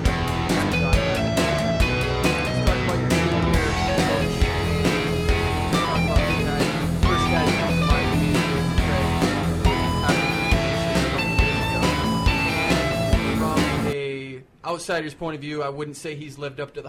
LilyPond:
<<
  \new Staff \with { instrumentName = "Lead electric guitar" } { \time 4/4 \key e \mixolydian \tempo 4 = 138 r4. b'8 cis''8 e''4. | b'8 gis'8 b'8 dis''8 r2 | r8 fis''16 cis''16 fis''16 cis''16 gis'2~ gis'8~ | gis'8 r8 d'''16 b''16 g''16 e''16 d''16 b'16 gis'8 r4 |
d'''8 g''16 b''16 g''16 e''16 b'16 d''16 b'16 g'16 d'8 e'4 | r2 b''4 g''8 g''8 | e''4 r8 a''4. b''8 b''8 | a''8 g''8 e''4 r2 | }
  \new Staff \with { instrumentName = "Tonewheel organ" } { \time 4/4 \key e \mixolydian << { <d' e' gis'>2 <cis' g' a'>2 | <b dis' a'>1 | \tuplet 3/2 { <dis' f' a'>8 <d' e' gis'>4~ } <d' e' gis'>2.~ | <d' e' gis'>1 |
<e' gis' d''>1~ | <e' gis' d''>1 | <cis' g' a'>1~ | <cis' g' a'>1 | } \\ { r1 | r1 | <a b c' d' e' f' g' a' b' c'' d''>8 r2. r8 | r1 |
r1 | r1 | r1 | r1 | } >> }
  \new Staff \with { instrumentName = "Distorted electric guitar" } { \clef bass \time 4/4 \key e \mixolydian e,4 g,8 e,8 a,8 a,8 d8 a,8 | b,4 d8 b,8 b,8 b,8 e4 | e,4 g,8 e,8 e,8 e,8 a,8 e,8 | e,4 g,8 e,8 e,8 e,8 a,8 e,8 |
e,4 g,8 e,8 e,8 e,8 a,8 e,8 | e,4 g,8 e,8 e,8 e,8 a,4 | a,4 c8 a,8 a,8 a,8 d8 a,8 | a,4 c8 a,8 a,8 a,8 d8 a,8 | }
  \new Staff \with { instrumentName = "Fingered electric bass" } { \clef bass \time 4/4 \key e \mixolydian e,,4 g,,8 e,,8 a,,8 a,,8 d,8 a,,8 | b,,4 d,8 b,,8 b,,8 b,,8 e,4 | e,,4 g,,8 e,,8 e,,8 e,,8 a,,8 e,,8 | e,,4 g,,8 e,,8 e,,8 e,,8 a,,8 e,,8 |
e,,4 g,,8 e,,8 e,,8 e,,8 a,,8 e,,8 | e,,4 g,,8 e,,8 e,,8 e,,8 a,,4 | a,,4 c,8 a,,8 a,,8 a,,8 d,8 a,,8 | a,,4 c,8 a,,8 a,,8 a,,8 d,8 a,,8 | }
  \new DrumStaff \with { instrumentName = "Drums" } \drummode { \time 4/4 <bd cymr>8 cymr8 <cymr sn>8 cymr8 <bd cymr>8 cymr8 <cymr sn>8 cymr8 | <bd cymr>8 cymr8 <cymr sn>8 cymr8 <bd cymr>8 cymr8 <cymr sn>8 tommh16 tomfh16 | <cymc bd>8 hho8 <hho sn>8 hho8 <hho bd>8 hho8 <hho sn>8 hho8 | <hho bd>8 hho8 <hho sn>8 hho8 <hho bd>8 hho8 <hho sn>8 hho8 |
<hho bd>8 hho8 <hho sn>8 hho8 <hho bd>8 hho8 <hho sn>8 hho8 | <hho bd>8 hho8 <hho sn>8 hho8 <hho bd>8 hho8 <hho sn>8 hho8 | <cymc bd>8 hho8 <hho sn>8 hho8 <hho bd>8 hho8 <hho sn>8 hho8 | <hho bd>8 hho8 <hho sn>8 hho8 <hho bd>8 hho8 <hho sn>8 hho8 | }
>>